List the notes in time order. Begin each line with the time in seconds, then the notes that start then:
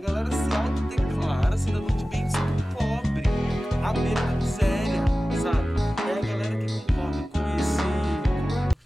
0.07 D2, closed hi-hat
0.31 A3 C#4 E4 F#4, closed hi-hat
0.52 clap, closed hi-hat
0.77 closed hi-hat
0.97 F#1 A3 C#4 E4 F#4, kick, closed hi-hat
1.22 muted clean electric guitar stroke, closed hi-hat
1.43 muted clean electric guitar stroke, kick, closed hi-hat
1.67 A3 E4 G#4, closed hi-hat
1.89 E1 A5, kick, closed hi-hat
2.13 F#1 F#5, closed hi-hat
2.34 A3 E4 G#4 E5, clap, closed hi-hat
2.58 F#2, closed hi-hat
2.79 C#2 D#5, muted clean electric guitar stroke, closed hi-hat
3.03 C#2, muted clean electric guitar stroke, closed hi-hat
3.24 E1 G#3 B3 D#4 E4 F#4 G#4 D#5, kick, closed hi-hat, crash, tambourine
3.50 tambourine
3.71 E1, closed hi-hat
3.94 G#3 B3 D#4 E4 F#4 G#4 D#5, tambourine
4.16 clap, closed hi-hat, tambourine
4.40 muted clean electric guitar stroke, tambourine
4.61 A1 A3 B3 C#4 E4 G#4, kick, closed hi-hat
4.85 C#4, tambourine
5.07 kick, closed hi-hat, tambourine
5.30 B3 C#4 E4 G#4, tambourine
5.53 E2, kick, closed hi-hat
5.76 A1 G#3, muted clean electric guitar stroke, tambourine
5.98 G#3 A3 C#4 E4 G#4, clap, closed hi-hat, tambourine
6.22 A2, tambourine
6.44 muted clean electric guitar stroke, closed hi-hat
6.68 tambourine
6.89 D2 C#4 D4 E4 F#4, kick, closed hi-hat, tambourine
7.13 tambourine
7.34 D2 G#3, closed hi-hat
7.58 F#3 C#4 D4 E4 F#4 A4 C#5, tambourine
7.79 G#3, clap, closed hi-hat, tambourine
8.04 muted clean electric guitar stroke, tambourine
8.24 F#1 A3 C#4 D4 E4 F#4 C#5, kick, closed hi-hat
8.50 B3, tambourine